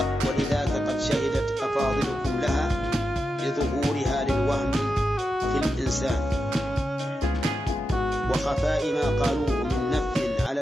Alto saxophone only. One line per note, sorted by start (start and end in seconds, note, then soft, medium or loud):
0.00 0.45 F#4 medium
0.69 1.10 D#4 medium
1.14 1.61 A#4 loud
1.60 2.05 G#4 loud
2.04 2.28 F#4 medium
2.27 4.07 F4 medium
4.29 4.76 C#4 medium
4.74 5.19 G#4 loud
5.18 5.61 F#4 loud
5.61 5.72 D#4 medium
5.86 7.63 C#4 medium
7.92 8.38 F#4 loud
8.37 8.84 C#5 medium
8.82 9.28 B4 loud
9.27 9.51 A#4 medium
9.50 9.64 G#4 medium
9.64 9.73 F4 medium
9.72 10.15 F#4 medium
10.16 10.46 C#5 loud